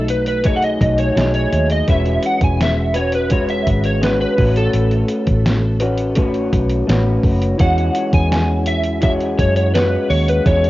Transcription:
Already playing: fingered electric bass B1, clean electric guitar B2 F#3 A3 D#4 F#4
0.08 electric slide guitar B4, closed hi-hat
0.26 electric slide guitar B4, closed hi-hat
0.44 clean electric guitar F#3 A3 D#4 G#4, electric slide guitar C#5, kick, closed hi-hat
0.56 electric slide guitar F#5
0.63 electric slide guitar D#5, closed hi-hat
0.81 fingered electric bass B1, kick, closed hi-hat
0.98 electric slide guitar C#5, closed hi-hat
1.16 fingered electric bass B1, clean electric guitar F#3 A3 D#4 G#4, snare, closed hi-hat
1.34 electric slide guitar C#5, closed hi-hat
1.52 fingered electric bass D#2, closed hi-hat
1.70 electric slide guitar D#5, closed hi-hat
1.88 fingered electric bass E1, clean electric guitar E3 G#3 C#4 F#4 B4, electric slide guitar E5, kick, closed hi-hat
2.06 closed hi-hat
2.23 electric slide guitar F#5, closed hi-hat
2.41 fingered electric bass E1, electric slide guitar G#5, kick, closed hi-hat
2.61 electric slide guitar E5, snare, closed hi-hat
2.94 clean electric guitar C#4 F#4 B4, electric slide guitar C#5, closed hi-hat
3.12 electric slide guitar B4, closed hi-hat
3.30 clean electric guitar G#3 C#4 F#4 B4, electric slide guitar C#5, kick, closed hi-hat
3.49 electric slide guitar E5, closed hi-hat
3.67 fingered electric bass G#1, kick, closed hi-hat
3.84 electric slide guitar C#5, closed hi-hat
4.01 clean electric guitar G#3 C#4 F#4 B4, electric slide guitar B4, snare, closed hi-hat
4.21 electric slide guitar B4
4.36 fingered electric bass A1, clean electric guitar C#4 F#4 B4, kick, open hi-hat
4.40 clean electric guitar A3
4.56 electric slide guitar A4, closed hi-hat
4.73 fingered electric bass A1, closed hi-hat
4.91 closed hi-hat
5.08 closed hi-hat
5.27 fingered electric bass A1, kick, closed hi-hat
5.46 snare, closed hi-hat
5.80 clean electric guitar C#4 F#4 B4, closed hi-hat
5.97 closed hi-hat
6.15 clean electric guitar A3 C#4 F#4 B4, kick, closed hi-hat
6.34 closed hi-hat
6.53 fingered electric bass B1, kick, closed hi-hat
6.69 closed hi-hat
6.87 fingered electric bass A1, clean electric guitar A3 C#4 F#4 B4, snare, closed hi-hat
7.23 fingered electric bass F#1, kick, open hi-hat
7.42 closed hi-hat
7.58 fingered electric bass E2, clean electric guitar E3 G#3 C#4, electric slide guitar F#5, kick, closed hi-hat
7.62 clean electric guitar F#4
7.78 closed hi-hat
7.95 closed hi-hat
8.13 fingered electric bass E2, electric slide guitar G#5, kick, closed hi-hat
8.32 snare, closed hi-hat
8.66 electric slide guitar E5, closed hi-hat
8.83 closed hi-hat
9.01 clean electric guitar E3 G#3 C#4 F#4, electric slide guitar E5, kick, closed hi-hat
9.20 closed hi-hat
9.39 fingered electric bass F#2, electric slide guitar C#5, kick, closed hi-hat
9.56 electric slide guitar C#5, closed hi-hat
9.74 clean electric guitar G#3 C#4 F#4, electric slide guitar B4, snare, closed hi-hat
10.10 fingered electric bass D#2, electric slide guitar C#5, open hi-hat
10.28 electric slide guitar B4, closed hi-hat
10.45 fingered electric bass E2, clean electric guitar E3 G#3 C#4 F#4, electric slide guitar C#5, kick, closed hi-hat
10.64 closed hi-hat

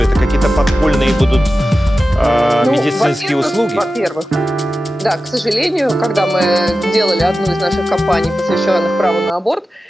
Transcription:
Already playing: grand piano G3 D4 F4 A4 B4 C5, alto saxophone G4
0.04 log drum bass F1, shaker
0.15 log drum bass G1, grand piano G3 D4 F4 A4 C5, alto saxophone C5, kick, shaker
0.30 shaker
0.41 grand piano G3 D4 F4 A4 C5, open hi-hat, high conga, shaker
0.56 log drum bass F1, shaker
0.67 grand piano G3 D4 F4 A4 C5, alto saxophone C5, kick, clap, shaker
0.82 shaker
0.93 log drum bass G1, cross-stick, open hi-hat, high conga, shaker
1.08 snare, shaker
1.19 alto saxophone D5, kick, high tom, low conga, shaker
1.33 log drum bass G1, high tom, shaker
1.45 log drum bass F1, open hi-hat, high conga, shaker
1.60 mid tom, shaker
1.72 kick, mid tom, low conga, shaker
1.86 log drum bass G1, high conga, shaker
1.98 log drum bass A1, alto saxophone C5, floor tom, open hi-hat, low conga, shaker
2.12 log drum bass G1, floor tom, shaker
2.22 grand piano D3 D4 F4 E5, alto saxophone A4, shaker
2.27 grand piano C5
2.38 shaker
2.50 shaker
2.64 alto saxophone G4, shaker
2.77 shaker
2.91 shaker
3.02 alto saxophone F4, shaker
3.17 shaker
3.23 alto saxophone G4
3.28 alto saxophone F4, shaker
3.42 shaker
3.54 shaker
3.69 shaker
3.81 shaker
3.95 shaker
4.06 shaker
4.21 shaker
4.31 grand piano D3 D4 E4 F4, shaker
4.36 grand piano G4
4.47 shaker
4.59 shaker
4.73 shaker
4.85 shaker
5.00 shaker
5.11 shaker
5.26 shaker
5.37 shaker
5.51 shaker
5.63 shaker
5.78 shaker
5.89 grand piano D3 D4 E4 F4 A4, shaker
6.04 shaker
6.15 alto saxophone D5, shaker
6.30 shaker
6.40 grand piano G3 D4 F4 A4, alto saxophone C5, shaker
6.45 grand piano B4
6.51 grand piano C5
6.56 shaker
6.68 high conga, shaker
6.82 alto saxophone A4, shaker
6.94 shaker
7.08 shaker
7.20 alto saxophone G4, high conga, low conga, shaker
7.34 shaker
7.45 alto saxophone G4, low conga, shaker
7.60 shaker
7.72 high conga, shaker
7.86 shaker
7.98 low conga, shaker
8.12 high conga, shaker
8.24 alto saxophone C5, high conga, low conga, shaker
8.39 shaker
8.48 grand piano G3 D4 F4 A4
8.53 grand piano D5
9.04 alto saxophone A4

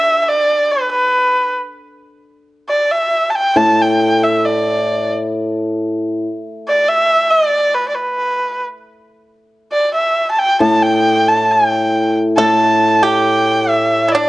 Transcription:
Already playing: erhu E5
0.22 erhu E5
0.28 erhu D5
0.72 erhu B4
0.91 erhu B4
2.69 erhu D5
2.91 erhu E5
3.30 erhu A5
3.35 erhu G5
3.56 hammered dulcimer A2, erhu A5
3.81 erhu G5
4.24 erhu E5
4.45 erhu D5
6.68 erhu D5
6.89 erhu E5
7.30 erhu D5
7.75 erhu B4
7.89 erhu D5
7.95 erhu B4
9.72 erhu D5
9.94 erhu E5
10.31 erhu A5
10.39 erhu G5
10.60 hammered dulcimer A2, erhu A5
10.82 erhu G5
11.28 erhu A5
11.51 erhu G5
12.37 hammered dulcimer A2, pipa A4, erhu A5
13.02 pipa G4, erhu G5
13.69 erhu E5
14.07 pipa E4, erhu E5
14.12 pipa D4, erhu D5

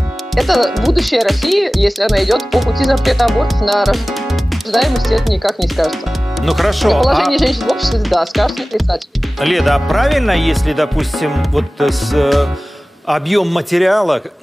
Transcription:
Already playing: grand piano C#4 E4 F#4
0.19 closed hi-hat
0.32 fm bass A1, closed hi-hat
0.41 kick, snare
0.55 grand piano C#4 E4 F#4, closed hi-hat, high bongo
0.63 closed hi-hat
0.77 fm bass A1, grand piano C#4 E4 F#4, closed hi-hat
0.85 kick, closed hi-hat
0.99 snare
1.07 closed hi-hat
1.21 closed hi-hat
1.30 kick, snare
1.43 snare, closed hi-hat, high bongo
1.52 closed hi-hat
1.74 fm bass A1, kick, closed hi-hat
1.96 closed hi-hat
2.09 fm bass E1, closed hi-hat
2.18 kick, snare
2.31 grand piano B3 C#4 G#4, closed hi-hat
2.40 closed hi-hat
2.53 fm bass E2, grand piano B3 C#4 G#4, snare
2.62 kick, closed hi-hat
2.84 fm bass A1, closed hi-hat, high bongo
2.97 closed hi-hat
3.06 kick, snare
3.19 closed hi-hat
3.28 fm bass A1, grand piano B3 C#4 G#4, snare, closed hi-hat, high bongo
3.50 fm bass A1, kick, closed hi-hat
3.72 closed hi-hat
3.86 fm bass E1, closed hi-hat
3.94 kick, snare
4.08 grand piano B3 C#4 G#4, closed hi-hat, high bongo
4.17 snare, closed hi-hat
4.30 fm bass E2, grand piano B3 C#4 G#4, closed hi-hat
4.39 kick, closed hi-hat
4.52 snare
4.61 closed hi-hat
4.74 grand piano B3 C#4 F#4, closed hi-hat
4.83 kick, snare
4.96 fm bass E1, cross-stick, closed hi-hat, high bongo
5.05 fm bass A1, grand piano B3 C#4 A4, cross-stick, closed hi-hat
5.18 fm bass E1, cross-stick, closed hi-hat
5.27 fm bass D2, kick, closed hi-hat
5.49 closed hi-hat
5.62 fm bass A1, closed hi-hat
5.71 kick, snare
5.84 grand piano C#4 E4 F#4, closed hi-hat
5.93 snare, closed hi-hat
6.06 fm bass A1, grand piano C#4 E4 F#4
6.15 kick, closed hi-hat
6.37 fm bass D2, closed hi-hat, high bongo
6.50 closed hi-hat
6.59 kick, snare
6.72 closed hi-hat
6.81 fm bass D2, grand piano C#4 E4 F#4, snare, closed hi-hat, high bongo
7.03 fm bass D2, kick, closed hi-hat
7.25 closed hi-hat
7.39 fm bass A1, closed hi-hat
7.47 kick, snare
7.61 grand piano C#4 E4 F#4, closed hi-hat, high bongo
7.69 closed hi-hat
7.83 fm bass A1, grand piano C#4 E4 F#4, closed hi-hat
7.91 kick, closed hi-hat
8.05 snare
8.13 closed hi-hat
8.27 closed hi-hat
8.36 kick, snare
8.49 closed hi-hat, high bongo
8.58 snare, closed hi-hat
8.71 closed hi-hat
8.80 fm bass A1, kick, closed hi-hat
9.02 closed hi-hat
9.15 fm bass E1, closed hi-hat
9.24 kick, snare
9.37 grand piano B3 C#4 G#4, closed hi-hat
9.46 snare, closed hi-hat
9.59 fm bass E2, grand piano B3 C#4 G#4
9.68 kick, closed hi-hat
9.90 fm bass A1, closed hi-hat, high bongo
10.03 closed hi-hat
10.12 kick, snare
10.25 closed hi-hat
10.34 fm bass A1, grand piano B3 C#4 G#4, snare, closed hi-hat, high bongo
10.56 fm bass A1, kick, closed hi-hat
10.78 closed hi-hat
10.91 fm bass E1, closed hi-hat
11.00 kick, snare
11.14 grand piano B3 C#4 G#4, closed hi-hat, high bongo
11.22 closed hi-hat
11.36 fm bass E2, grand piano B3 C#4 G#4, closed hi-hat
11.44 kick, closed hi-hat
11.58 snare
11.67 closed hi-hat
11.80 grand piano B3 C#4 F#4, closed hi-hat
11.89 kick, snare
12.02 fm bass A2, closed hi-hat, high bongo
12.10 fm bass C#2, grand piano B3 C#4 A4, snare, closed hi-hat
12.24 closed hi-hat
12.33 fm bass D2, grand piano C#4 E4 F#4, kick, snare

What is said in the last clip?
Это будущее России, если она идет по пути запрета абортов на рождаемости, это никак не скажется. Ну хорошо. И положение а... женщин в обществе, да, скажется отрицательно. Леда, а правильно, если, допустим, вот с объем материала